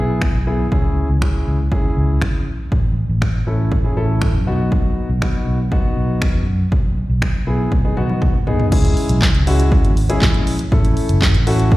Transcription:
Already playing: fingered electric bass B1, grand piano B3 E4 G#4
0.22 finger snap, kick
0.34 fingered electric bass B1
0.47 grand piano B3 E4 G#4
0.72 fingered electric bass C#2, grand piano C#4 E4 G#4, kick
1.09 fingered electric bass C#2
1.22 grand piano C#4 E4 G#4, finger snap, kick
1.47 fingered electric bass C#2
1.72 grand piano C#4 E4 G#4, kick
1.97 fingered electric bass C#2
2.22 finger snap, kick
2.34 fingered electric bass A#1
2.72 fingered electric bass A1, kick
3.09 fingered electric bass A1
3.22 finger snap, kick
3.47 fingered electric bass A1, grand piano C#4 E4 A4
3.72 kick
3.84 grand piano C#4 E4 G#4
3.97 fingered electric bass A1, grand piano C#4 E4 A4
4.22 finger snap, kick
4.34 fingered electric bass F#2
4.47 fingered electric bass B1, grand piano B3 D#4 F#4
4.72 kick
5.09 fingered electric bass B1
5.22 grand piano B3 D#4 F#4, finger snap, kick
5.47 fingered electric bass B1
5.72 grand piano B3 D#4 F#4, kick
5.97 fingered electric bass B1
6.22 finger snap, kick
6.34 fingered electric bass F#2
6.72 fingered electric bass B1, kick
7.09 fingered electric bass B1
7.22 finger snap, kick
7.47 fingered electric bass B1, grand piano B3 E4 G#4
7.72 fingered electric bass B1, kick, high tom
7.84 grand piano B3 D#4 G#4
7.97 fingered electric bass B1, grand piano B3 D#4 F#4, mid tom
8.10 mid tom
8.22 kick, mid tom
8.34 fingered electric bass C2
8.47 grand piano B3 D#4 G#4, floor tom
8.60 floor tom
8.72 fingered electric bass C#2, grand piano G#3 C#4 E4 G#4, kick, crash
8.85 closed hi-hat
8.97 open hi-hat
9.09 fingered electric bass B1, closed hi-hat
9.22 kick, snare, clap
9.34 fingered electric bass C#2, closed hi-hat
9.47 grand piano G#3 C#4 E4 F#4, open hi-hat
9.60 closed hi-hat
9.72 kick
9.84 fingered electric bass G#1, closed hi-hat
9.97 open hi-hat
10.09 grand piano G#3 C#4 E4 G#4, closed hi-hat
10.22 fingered electric bass A#1, kick, snare, clap
10.34 closed hi-hat
10.47 open hi-hat
10.59 closed hi-hat
10.72 fingered electric bass A1, grand piano A3 C#4 E4 A4, kick
10.85 closed hi-hat
10.97 open hi-hat
11.09 fingered electric bass F#1, closed hi-hat
11.22 kick, snare, clap
11.35 fingered electric bass A1, closed hi-hat
11.47 grand piano A3 C#4 E4 F#4, open hi-hat
11.60 closed hi-hat
11.72 kick

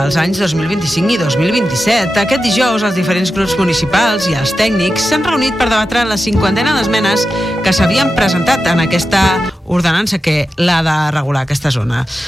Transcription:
Already playing: harp F#4 G#4 B4 C#5
0.03 grand piano F#3 G#3 E4
0.52 grand piano E2, fiddle G#4, harp G#4, accordion G#4
0.90 fiddle G#4, harp G#4, accordion G#4
0.99 grand piano G#3 B3 E4, fiddle C#5, harp C#5, accordion C#5
1.29 fiddle B4, accordion B4, harp B4
1.49 grand piano G#3 B3 E4, accordion B4, fiddle B4, harp B4
1.61 fiddle C#5
1.73 fiddle B4
1.89 fiddle D5, accordion D5, harp D5
1.99 grand piano D2, accordion E5, harp E5, fiddle E5
2.37 harp F#5, fiddle F#5, accordion F#5
2.46 grand piano A3 D4 F#4, fiddle D5, accordion D5, harp D5
2.96 grand piano A3 D4 F#4
3.39 fiddle C#5
3.43 grand piano E2, harp B4, fiddle B4, accordion B4
3.80 harp B4, fiddle B4 C#5, accordion B4
3.90 grand piano G#3 D4 E4, accordion D5, fiddle D5, harp D5
4.20 fiddle C#5, harp C#5, accordion C#5
4.39 grand piano G#3 D4 E4, accordion C#5, fiddle C#5, harp C#5
4.69 accordion D5, fiddle D5, harp D5
4.88 grand piano A2, accordion A4, harp A4, fiddle A4
5.20 fiddle A4 B4
5.37 grand piano A3 C#4 E4
5.52 fiddle G#4 A4
5.86 grand piano A3 C#4 E4
6.34 grand piano A1 A2, fiddle A4, harp A4, accordion A4, bodhran
6.44 accordion A4
6.55 accordion A4, fiddle A4, harp A4
6.62 bodhran
6.71 fiddle A4, accordion A4, harp A4
6.82 grand piano A3 C#4 E4, accordion C#5, fiddle C#5, harp C#5, bodhran
7.08 fiddle B4, harp B4
7.13 accordion B4
7.30 grand piano A3 C#4 E4, fiddle B4, harp B4, accordion B4, bodhran
7.58 bodhran
7.68 fiddle C#5, harp C#5, accordion C#5
7.77 grand piano E1 E2, fiddle E5, accordion E5, harp E5, bodhran
8.05 bodhran
8.15 accordion F#5, harp F#5, fiddle F#5
8.25 grand piano G#3 B3 E4, accordion E5, harp E5, fiddle E5, bodhran
8.74 grand piano G#3 B3 E4, bodhran
9.02 bodhran
9.22 grand piano F#1 F#2, fiddle A4, accordion A4, harp A4, bodhran

